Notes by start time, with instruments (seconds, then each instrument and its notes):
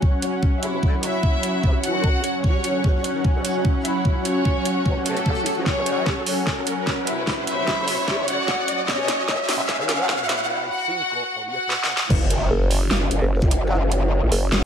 Already playing: supersaw synth F#3 C#4 C#5 F#5, violin section C#4, riser
0.02 kick
0.22 violin section C#4 C#5, closed hi-hat
0.43 kick
0.63 violin section E4 E5, closed hi-hat
0.83 kick
1.03 violin section E4 E5, closed hi-hat
1.23 kick
1.43 closed hi-hat
1.63 kick
1.84 violin section F#4 F#5, closed hi-hat
2.04 kick
2.24 closed hi-hat
2.44 violin section C#4 C#5, kick
2.64 closed hi-hat
2.84 kick
3.04 violin section C#4 C#5, closed hi-hat
3.24 kick
3.45 violin section C#4 C#5, closed hi-hat
3.65 kick
3.85 violin section E4 E5, closed hi-hat
4.05 kick
4.25 violin section C#4 C#5, closed hi-hat
4.45 kick
4.65 closed hi-hat
4.86 kick
5.06 violin section A3 A4, closed hi-hat
5.17 closed hi-hat
5.26 kick
5.46 closed hi-hat
5.66 violin section C#4 C#5, kick, snare
5.86 closed hi-hat
6.06 kick, snare
6.26 violin section C#4 C#5, open hi-hat
6.47 kick, snare
6.67 violin section C#4 C#5, closed hi-hat
6.87 kick, snare
7.07 violin section E4 E5, closed hi-hat
7.27 kick, snare
7.47 violin section E4 E5, closed hi-hat
7.67 kick, snare
7.88 open hi-hat
8.08 kick, snare
8.28 violin section F#4 F#5, closed hi-hat
8.48 kick, snare
8.68 closed hi-hat
8.88 violin section C#4 C#5, kick, snare
9.08 snare, closed hi-hat
9.28 kick, snare
9.49 violin section C#4 C#5, snare, open hi-hat
9.69 kick, snare
9.89 violin section C#4 C#5, snare, closed hi-hat
10.09 kick, snare
10.29 violin section E4 E5, snare, closed hi-hat
10.69 violin section F#4 F#5
11.50 violin section F#4 F#5
11.70 snare
11.83 snare
11.97 snare
12.10 wobble bass F#1, supersaw synth C#4 F#4 C#5, kick, crash, impact
12.30 closed hi-hat
12.51 wobble bass F#1
12.71 open hi-hat
12.91 wobble bass F#1, snare
13.11 wobble bass F#1, closed hi-hat
13.22 wobble bass F#1
13.42 wobble bass F#1, kick
13.51 closed hi-hat
13.92 closed hi-hat
14.23 wobble bass A1
14.32 wobble bass F#1, open hi-hat
14.52 wobble bass F#1, snare